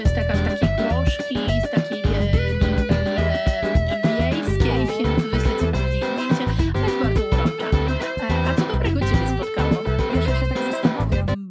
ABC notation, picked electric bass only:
X:1
M:4/4
L:1/16
Q:"Swing 16ths" 1/4=106
K:Em
V:1 name="Picked electric bass" clef=bass
E,,,2 E,,, z G,,, z E,, z3 G,,, z3 ^G,,, F,,, | E,,,2 E,,, z E,,, z E,, z3 E,,, z2 E,, z G,,, | A,,,2 z D,, z C,, z E,, C,,2 z3 A,,, F,,, G,,, | z A,,, z C,, z2 D,,2 z2 E,,2 z C,, F,,, G,,, |
A,,,2 z D,, z C,, z E,, C,,2 z3 A,,, F,,, G,,, |]